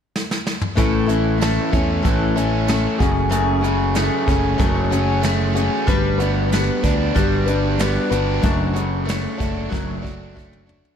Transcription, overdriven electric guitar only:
0.78 A2
1.10 E3
1.42 A3
1.73 C#4
2.04 E3
2.36 C#4
2.68 A3
2.99 F#2
3.31 F#2
3.64 C#3
3.96 A3
4.29 C#4
4.60 F#3
4.91 C#4
5.22 A3
5.55 C#4
5.87 G3
6.20 B3
6.52 B3
6.84 D4
7.16 G3
7.47 D4
7.80 B3
8.12 D4
8.43 F#2
8.75 C#3
9.05 A3
9.38 D4
9.70 F#3
10.02 D4
10.35 A3
10.66 D4

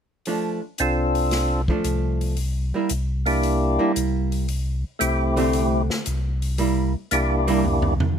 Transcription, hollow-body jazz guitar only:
0.27 F3 A3 D4
1.69 F3 A3 D4
2.74 G3 A#3 E4
3.79 G3 A#3 E4
5.36 D3 A3 C4 G4
6.58 G3 A#3 E4
7.47 G3 A#3 E4

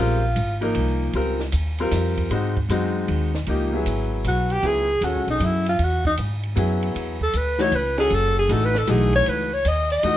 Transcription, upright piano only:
Already playing: G3 G#3 C4 C#4 F4 G4 C5
0.00 A#4
0.61 F3 A#3 D#4 A#4
1.14 G3 C4 F4 A#4
1.79 G3 C4 F4 A#4
2.31 G#3 C4 D#4 F#4
2.70 G#3 C4 D#4 F#4
3.48 F3 A#3 D#4 G4
3.73 F#3 B3 E4 G#4
4.63 F#3 B3 E4 G#4
5.02 C#4 F#4 G#4 A4
6.56 F#3 B3 E4 G#4
7.58 E3 A3 D#4 F#4
7.97 C#4 F#4 G#4 A4
8.49 E3 A3 D#4 F#4
8.87 E3 A3 D#4 F#4
10.03 E3 A3 D#4 F#4

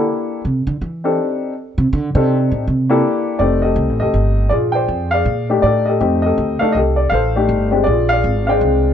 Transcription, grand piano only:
Already playing: A#3 D4 E4 G4 A4
1.04 C4 D4 D#4 G4 A4
2.15 C4 D4 D#4 G4 A4
2.89 A#3 D4 E4 G4 A4
3.39 A3 C4 D#4 G4 A4 D5
3.62 G4 A4 D#5
4.00 G4 A4 D#5
4.49 F4 G#4 D5
4.72 C5 D5 G5
5.11 G#4 D5 F5
5.49 A3 D4 D#4 G4
5.62 G4 A4 D5
5.86 G4 A4 D#5
6.00 A3 C4 D#4 G4
6.22 A4 D#5
6.26 G4
6.59 A3 D4 D#4 A4 F5
6.72 D#5
6.77 G4 A4
6.96 D5
7.10 A4 F5
7.14 C5
7.36 A3 D4 D#4 G4
7.71 G#3 C4 D4 G4
7.84 G#4 D5
7.88 F4
8.09 G#4 D5 F5
8.47 G#3 C4 D4 G#4 D5 F5 G5

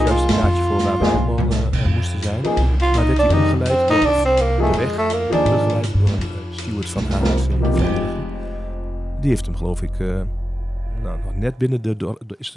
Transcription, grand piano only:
Already playing: F3 A#3 D#4 G#4
1.00 F3 A#3 D#4 G#4
2.44 F3 A#3 D#4 G#4
3.29 D#3 G#3 D4 G4
4.58 F3 A#3 D#4 G#4
5.30 D#3 F3 A#3 G#4
7.20 G3 C4 F4 A#4
7.60 F3 A#3 D#4 G4
7.72 F2 F3
7.79 G#3 D#4
7.84 G4

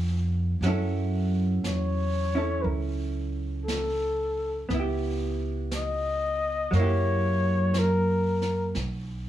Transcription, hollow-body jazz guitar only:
Already playing: F3 B3 D4
0.63 F#3 C#4 E4
0.68 A4
2.35 C#4 E4 A4
4.69 B3
4.74 E4
4.80 G4
6.71 F#3 A#3
6.80 E4 G4

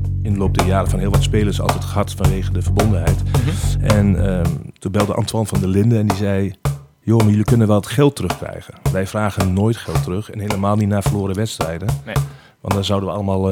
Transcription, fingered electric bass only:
Already playing: F#1
0.46 F#1
0.87 F#1
1.14 F#1
2.25 F#1
2.66 F#1
3.07 F#1
3.63 F#1
4.18 F#1

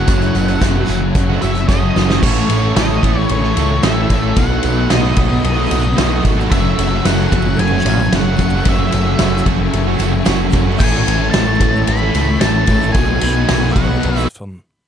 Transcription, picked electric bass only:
0.08 F#1
0.35 F#1
0.62 F#1
0.89 F#1
1.15 F#1
1.43 F#1
1.69 F#1
1.96 F#1
2.23 A1
2.49 A1
2.76 A1
3.03 A1
3.30 A1
3.57 C#2
3.84 A1
4.10 A1
4.37 B1
4.64 B1
4.91 B1
5.17 B1
5.44 B1
5.71 B1
5.98 B1
6.25 G#1
6.52 F#1
6.78 F#1
7.05 F#1
7.32 F#1
7.59 F#1
7.85 A1
8.12 F#1
8.39 F#1
8.66 F#1
8.93 F#1
9.20 F#1
9.46 F#1
9.73 F#1
9.99 F#1
10.27 F#1
10.54 F#1
10.80 A1
11.07 A1
11.35 A1
11.61 A1
11.88 A1
12.15 C#2
12.42 A1
12.68 A1
12.95 B1
13.23 B1
13.50 B1
13.76 B1
14.05 B1

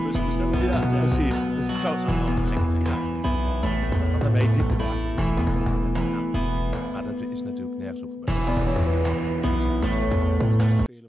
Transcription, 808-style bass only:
0.15 E1
0.53 B1
0.73 B2
0.83 B2
1.11 B1
2.08 E1
2.37 E1
2.57 E2
3.24 B1
3.63 A1
3.92 E2
4.21 A2
4.60 A1
4.70 A1
5.18 E1
5.37 E2
5.47 E1
5.66 E1
6.34 E1
8.28 E1
8.57 E1
8.76 E2
9.44 B1
9.82 A1
10.11 E2
10.40 A2
10.79 A1

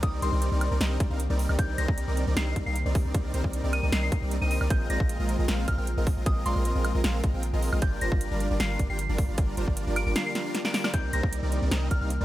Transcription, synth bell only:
0.03 D#6
0.22 C6
1.59 G6
1.78 A#6
2.37 C7
2.66 C7
3.73 D#7
3.83 D#7
3.93 C7
4.03 C7
4.42 D#7
4.51 D#7
4.70 G6
4.90 A#6
5.68 F6
5.78 F6
6.26 D#6
6.46 C6
7.82 G6
8.02 A#6
8.60 C7
8.90 C7
9.96 D7
10.07 D7
10.16 C7
10.26 C7
10.65 D7
10.74 D7
10.94 G6
11.13 A#6
11.91 F6
12.01 F6

